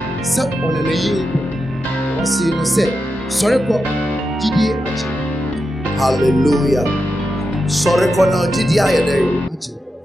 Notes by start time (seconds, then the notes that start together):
Already playing: A1 F2 A2 C3 F3 F4 C5 D5 A5
0.18 A1 F2 C3 F3 A#4
0.51 A1 F2 C3 C4 C5
0.85 A1 F2 C3 F3 D4 C5
1.19 A1 C4
1.52 A1 F2 C3 D4
1.84 C2 C3 G3 C4 G4 C5 E5 A#5
2.18 C2 C3 G3 A#4
2.51 C2 C3 G3 A#3 C5
2.85 C2 C3 G3 C4 E4 C5
3.19 C2 A#3
3.51 E2 C3 G3 E4
3.85 D2 D3 A3 D4 F#4 C5 D5 F#5
4.18 D2 D3 A3 A#5
4.52 D2 D3 A3 C4 C5
4.85 D2 D3 A3 D4 F#4 C5
5.18 D2 C4
5.52 D2 D3 A3 F#4
5.85 G1 G2 D3 G3 F4 A#4 C5 G5
6.19 G1 G2 D3 F3 A#4
6.52 G1 G2 D3 A#3 D5
6.86 G1 G2 D3 G3 D4 D5
7.19 G1 A#3
7.52 G1 G2 D3 D4
7.86 A1 F2 A2 C3 F3 C5 D5 A5
8.19 A1 F2 C3 F3 A#4
8.52 A1 F2 C3 C4 C5
8.85 A1 F2 C3 F3 D4 C5
9.19 A1 C4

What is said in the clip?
sɛ ɔnanayi nko na ɔse no sɛ sɔre kɔ gyidie wo Hallelujah. Sorry, Cornel. GDI there. agye wo